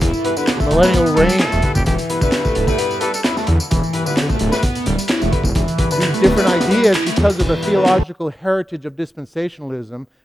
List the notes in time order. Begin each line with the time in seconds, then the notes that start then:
0.01 E1 E3, kick, closed hi-hat, tambourine
0.14 tambourine
0.24 G3 B3 E4 B4, closed hi-hat
0.37 D3 G3 B3 E4 B4, tambourine
0.47 snare, clap, closed hi-hat, tambourine
0.60 A3, kick, tambourine
0.71 D1, closed hi-hat
0.83 G3 B3 E4 B4, snare, tambourine
0.93 B3, kick, closed hi-hat, tambourine
1.06 closed hi-hat, tambourine
1.16 D1 G3 A4, closed hi-hat
1.29 closed hi-hat, tambourine
1.39 E4 A4, snare, clap, closed hi-hat, tambourine
1.52 E1 A3, closed hi-hat, tambourine
1.62 D3 G3 B3 E4 B4, kick, closed hi-hat
1.75 E1 G4, kick, tambourine
1.86 E1 E3 G4, kick, closed hi-hat, tambourine
1.98 closed hi-hat, tambourine
2.09 G3 B3 E4 B4, closed hi-hat
2.21 D3 G3 B3 E4 B4, kick, tambourine
2.32 snare, clap, closed hi-hat, tambourine
2.45 A3, kick, tambourine
2.55 D1, closed hi-hat
2.67 G3 B3 E4 B4, kick, tambourine
2.78 B3, closed hi-hat, tambourine
2.91 tambourine
3.01 G3 B3 E4 A4 B4, closed hi-hat
3.14 A4, closed hi-hat, tambourine
3.24 E4, snare, clap, closed hi-hat, tambourine
3.37 A3, snare, tambourine
3.47 E2 D3, closed hi-hat
3.60 tambourine
3.70 E1 E3, kick, closed hi-hat, tambourine
3.83 tambourine
3.93 G3 B3 E4 B4, closed hi-hat
4.06 D3 G3 B3 E4 B4, tambourine
4.17 snare, clap, closed hi-hat, tambourine
4.29 A3, kick, tambourine
4.39 D1, closed hi-hat
4.52 G3 B3 E4 B4, snare, tambourine
4.63 B3, kick, closed hi-hat, tambourine
4.75 closed hi-hat, tambourine
4.86 D1 G3, closed hi-hat
4.98 closed hi-hat, tambourine
5.08 E4, snare, clap, closed hi-hat, tambourine
5.21 E1 A3, closed hi-hat, tambourine
5.32 D3 G3 B3 E4 B4, kick, closed hi-hat
5.44 E1, kick, tambourine
5.55 E1 E3, kick, closed hi-hat, tambourine
5.68 closed hi-hat, tambourine
5.78 G3 B3 E4 B4, kick, closed hi-hat
5.91 D3 G3 B3 E4 B4, closed hi-hat, tambourine
6.01 clap, closed hi-hat, tambourine
6.14 A3, closed hi-hat, tambourine
6.24 D1, snare, closed hi-hat
6.36 G3 B3 E4 B4, closed hi-hat, tambourine
6.47 B3, snare, closed hi-hat, tambourine
6.60 snare, closed hi-hat, tambourine
6.70 G3 B3 E4 B4, closed hi-hat
6.84 tambourine
6.94 E4, clap, closed hi-hat, tambourine
7.06 A3, closed hi-hat, tambourine
7.16 E2 D3, snare, closed hi-hat
7.30 tambourine
7.39 E1 E3 G3 B3 G4, kick, closed hi-hat, crash
7.63 G3 B3 E4 B4, closed hi-hat
7.75 D3 G3 B3 E4 B4
7.86 snare, clap, closed hi-hat
7.98 A3, kick